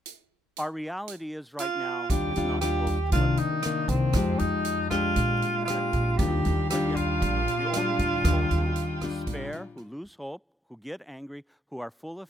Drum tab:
HH |x-x-x-x-|xxxxxxxx|xxxxxxxx|xxxxxxxx|
SD |--------|--r---r-|r--r--r-|--r---r-|
BD |--------|o--oo--o|o--oo--o|o--oo--o|

HH |xxxxxxxx|
SD |r--r--r-|
BD |o--oo--o|